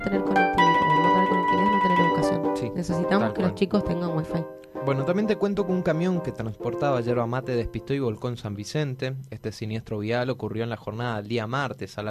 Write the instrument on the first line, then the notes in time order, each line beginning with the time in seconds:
steel pan
Already playing: F5
0.13 D4 G4 B4
0.25 D4 G4 B4
0.36 D4 G4 A4 G5
0.58 D4 G4 B4 B5
0.67 B5
0.74 B5
0.82 B5
0.90 B5
0.96 D4 G4 B4 B5
1.04 D4 G4 B4 B5
1.11 B5
1.18 B5
1.26 D4 G4 B5
1.31 A4 B5
1.43 B5
1.48 D4 G4 B5
1.53 B4
1.58 B5
1.66 B5
1.73 B5
1.81 B5
1.90 B5
1.96 D4 G4 B4 B5
2.04 B5
2.10 D4 G4 B4
2.22 D4 G4 D5
2.43 D4 G4 B4
2.89 D#4 G4 C5
3.02 D#4 G4 C5
3.13 D#4 G4 C5
3.36 D#4 G4 A4
3.73 D#4 G4 C5
3.83 D#4 G4 C5
4.06 D#4 G4 C5
4.29 D#4 G4 C5
4.75 D#4 G4 C5
4.87 D#4 G4 C5
4.98 D#4 G4 C5
5.21 D#4 G4 C5
5.57 D#4 G4 C5
5.67 D#4 G4 C5
5.91 D#4 G4 C5
6.15 D#4 G4 C5
6.60 F4 A4 C5
6.71 F4 A4 C5
6.83 F4 A4 C5
7.06 F4 A4 C5
7.42 F4 A4 C5
7.53 F4 A4 C5
7.76 F4 A4 C5
8.00 F4 A4 C5
8.46 F4 A4 C5
8.58 F4 A4 C5
8.69 F4 A4 C5
8.92 F4 A4 C5
9.30 F4 A4 C5
9.41 F4 A4 C5
9.65 F4 A4 D#5
9.88 F4 A4 C5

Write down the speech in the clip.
tener conectividad o no tener conectividad es no tener educación. Sí, Necesitamos que cual. los chicos tengan wifi. Bueno, también te cuento que un camión que transportaba yerba mate despistó y volcó en San Vicente. Este siniestro vial ocurrió en la jornada del día martes, a la